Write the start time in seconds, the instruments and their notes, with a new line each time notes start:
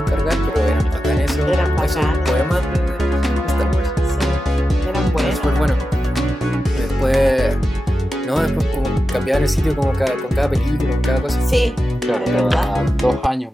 Already playing: woodwind section F#3 E4 A4 C#5
0.07 analog synth bass F#1, analog polysynth E4 F#4 A4 C#5, synth arpeggio sound F#4, kick, closed hi-hat
0.19 synth arpeggio sound C#5, closed hi-hat
0.31 synth arpeggio sound E3, analog polysynth E4 F#4 A4 C#5, snare, clap, closed hi-hat
0.43 closed hi-hat
0.55 analog synth bass D2, woodwind section D3 A3 F#4, analog polysynth D4 F#4 A4 C#5, open hi-hat
0.68 synth arpeggio sound C#4, closed hi-hat
0.80 synth arpeggio sound D3, kick, closed hi-hat
0.92 closed hi-hat
1.04 analog synth bass D2, synth arpeggio sound F#3, analog polysynth D4 F#4 A4 E5, closed hi-hat
1.17 synth arpeggio sound C#4, kick, closed hi-hat
1.29 synth arpeggio sound A3, analog polysynth D4 F#4 A4 C#5, snare, clap, closed hi-hat
1.41 synth arpeggio sound D4, closed hi-hat
1.53 analog synth bass D2, synth arpeggio sound C#4, analog polysynth D4 F#4 A4 C#5, closed hi-hat
1.66 synth arpeggio sound F#4, closed hi-hat
1.78 analog polysynth D4 F#4 A4 C#5, synth arpeggio sound D4, kick, closed hi-hat
1.90 synth arpeggio sound A4, closed hi-hat
2.02 analog synth bass D2, analog polysynth D4 F#4 A4 C#5, synth arpeggio sound F#4, kick, closed hi-hat
2.14 synth arpeggio sound C#5, closed hi-hat
2.26 synth arpeggio sound D3, analog polysynth D4 F#4 A4 C#5, snare, clap, closed hi-hat
2.39 closed hi-hat
2.50 analog synth bass C#2, woodwind section C#3 G#3 B3 F4, analog polysynth F4 G#4 B4 C#5, kick, open hi-hat
2.63 synth arpeggio sound C#4, closed hi-hat
2.75 synth arpeggio sound F3, kick, closed hi-hat
2.87 closed hi-hat
2.99 analog synth bass C#2, synth arpeggio sound G#3, analog polysynth F4 G#4 B4 C#5, closed hi-hat
3.12 synth arpeggio sound C#4, closed hi-hat
3.24 synth arpeggio sound B3, analog polysynth F4 G#4 B4 C#5, snare, clap, closed hi-hat
3.36 synth arpeggio sound F4, closed hi-hat
3.48 analog synth bass C#2, synth arpeggio sound C#4, analog polysynth F4 G#4 B4 C#5, closed hi-hat
3.61 synth arpeggio sound G#4, closed hi-hat
3.72 analog polysynth F4 G#4 B4 C#5, synth arpeggio sound F4, kick, closed hi-hat
3.85 synth arpeggio sound B4, closed hi-hat
3.97 analog synth bass C#2, analog polysynth F4 G#4 B4 C#5, synth arpeggio sound G#4, kick, closed hi-hat
4.09 synth arpeggio sound C#5, closed hi-hat
4.21 synth arpeggio sound F3, analog polysynth F4 G#4 B4 C#5, snare, clap, closed hi-hat
4.33 closed hi-hat
4.46 analog synth bass C#2, analog polysynth F4 G#4 B4 C#5, open hi-hat
4.58 synth arpeggio sound C#4, closed hi-hat
4.70 synth arpeggio sound D3, woodwind section D3 C#4, analog polysynth D4 F#4 B4 C#5, kick, closed hi-hat
4.82 closed hi-hat
4.94 analog synth bass B1, synth arpeggio sound F#3, analog polysynth D4 F#4 B4 C#5, closed hi-hat
5.07 synth arpeggio sound C#4, kick, closed hi-hat
5.19 synth arpeggio sound B3, analog polysynth D4 F#4 B4 C#5, snare, clap, closed hi-hat
5.31 synth arpeggio sound D4, closed hi-hat
5.43 analog synth bass B1, synth arpeggio sound C#4, analog polysynth D4 F#4 B4 E5, closed hi-hat
5.56 synth arpeggio sound F#4, closed hi-hat
5.68 analog polysynth D4 F#4 B4 C#5, synth arpeggio sound D4, kick, closed hi-hat
5.80 synth arpeggio sound B4, closed hi-hat
5.92 analog synth bass B1, analog polysynth D4 F#4 B4 C#5, synth arpeggio sound F#4, kick, closed hi-hat
6.04 synth arpeggio sound C#5, closed hi-hat
6.16 synth arpeggio sound D3, analog polysynth D4 F#4 B4 C#5, snare, clap, closed hi-hat
6.28 closed hi-hat
6.41 analog synth bass B1, analog polysynth D4 F#4 B4 C#5, open hi-hat
6.53 synth arpeggio sound C#4, closed hi-hat
6.65 analog polysynth C#4 F#4 G#4 A4, kick, closed hi-hat, crash
6.78 analog synth bass F#1, closed hi-hat
6.90 analog synth bass F#1, analog polysynth C#4 F#4 G#4 A4, closed hi-hat
7.02 closed hi-hat
7.14 analog polysynth C#4 F#4 G#4 B4, finger snap, closed hi-hat
7.26 closed hi-hat
7.38 analog synth bass F#1, analog polysynth C#4 F#4 G#4 A4, closed hi-hat
7.51 closed hi-hat
7.63 analog polysynth C#4 F#4 G#4 A4, kick, closed hi-hat
7.75 closed hi-hat
7.87 analog synth bass F#2, analog polysynth C#4 F#4 G#4 A4, kick, closed hi-hat
8.00 closed hi-hat
8.11 analog polysynth C#4 F#4 G#4 B4, finger snap, closed hi-hat
8.23 closed hi-hat
8.36 analog synth bass F#1, analog polysynth C#4 F#4 G#4 A4, closed hi-hat
8.48 closed hi-hat
8.60 analog polysynth C#4 F#4 G#4 A4, kick, closed hi-hat
8.73 analog synth bass F#1, closed hi-hat
8.85 analog synth bass F#1, analog polysynth C#4 F#4 G#4 A4, closed hi-hat
8.97 kick, closed hi-hat
9.09 analog polysynth C#4 F#4 G#4 B4, finger snap, closed hi-hat
9.21 closed hi-hat
9.34 analog synth bass F#1, analog polysynth C#4 F#4 G#4 A4, closed hi-hat
9.46 closed hi-hat
9.58 analog polysynth C#4 F#4 G#4 A4, kick, closed hi-hat
9.70 closed hi-hat
9.82 analog synth bass F#2, analog polysynth C#4 F#4 G#4 A4, kick, closed hi-hat
9.95 closed hi-hat
10.07 analog polysynth C#4 F#4 G#4 A4, finger snap, closed hi-hat
10.19 closed hi-hat
10.31 analog synth bass F#1, analog polysynth C#4 F#4 G#4 A4, kick, closed hi-hat
10.43 closed hi-hat
10.55 analog polysynth B3 D4 F#4 B4, kick, closed hi-hat
10.68 analog synth bass B1, closed hi-hat
10.80 analog synth bass B1, analog polysynth B3 D4 F#4 B4, closed hi-hat
10.92 closed hi-hat
11.04 analog polysynth B3 D4 F#4 B4, finger snap, closed hi-hat
11.17 closed hi-hat
11.29 analog synth bass B1, analog polysynth B3 D4 F#4 B4, closed hi-hat
11.41 closed hi-hat
11.53 analog polysynth B3 D4 F#4 B4, kick, closed hi-hat
11.65 closed hi-hat
11.77 analog synth bass B2, analog polysynth B3 D4 F#4 B4, kick, closed hi-hat
11.90 closed hi-hat
12.02 analog polysynth B3 D4 F#4 A4, finger snap, closed hi-hat
12.14 closed hi-hat
12.26 analog synth bass B1, analog polysynth B3 D4 F#4 B4, closed hi-hat
12.39 closed hi-hat
12.50 analog polysynth G#3 C#4 E4 G#4, kick, closed hi-hat
12.63 analog synth bass C#2, closed hi-hat
12.75 analog synth bass C#2, analog polysynth G#3 C#4 E4 G#4, closed hi-hat
12.87 kick, closed hi-hat
12.99 analog polysynth G#3 C#4 E4 G#4, finger snap, closed hi-hat
13.12 closed hi-hat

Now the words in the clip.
en cargar, pero No, eran bacán esos, Eran esos poemas de, de Star Wars. Sí, eran Eran buenos. súper buenos. Después, no, después como cambiaban el sitio como ca- con cada película, con cada cosa. Sí, Claro, cada dos años